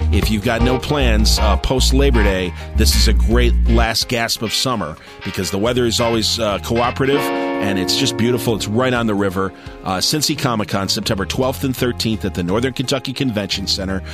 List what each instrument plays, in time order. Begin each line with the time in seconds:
Already playing: sub bass D#2
0.03 closed hi-hat
0.22 kick, cross-stick, closed hi-hat
0.42 closed hi-hat
0.59 clean electric guitar A#3 D#4 G4 A#4, kick, closed hi-hat
1.01 sub bass A#1
1.37 sub bass C2, clean electric guitar A#3 C#4 F4 A#4
1.78 sub bass A#1
2.14 clean electric guitar A#3 C#4 F4 A#4
2.35 muted clean electric guitar stroke
2.75 sub bass C#2
2.91 sub bass A#1, clean electric guitar A#3 C#4 F4 A#4
3.12 muted clean electric guitar stroke
3.32 sub bass A#1
3.68 clean electric guitar A#3 C#4 F4 A#4
4.45 clean electric guitar A#3 D#4 G4 A#4
5.21 clean electric guitar A#3 D#4 G4 A#4
5.42 clean electric guitar A#3 D#4 G4 A#4
5.98 clean electric guitar C4 D#4 G#4 C5
6.76 clean electric guitar C4 D#4 G#4 C5
7.13 clean electric guitar C#4 F4 A#4
7.18 clean electric guitar C#5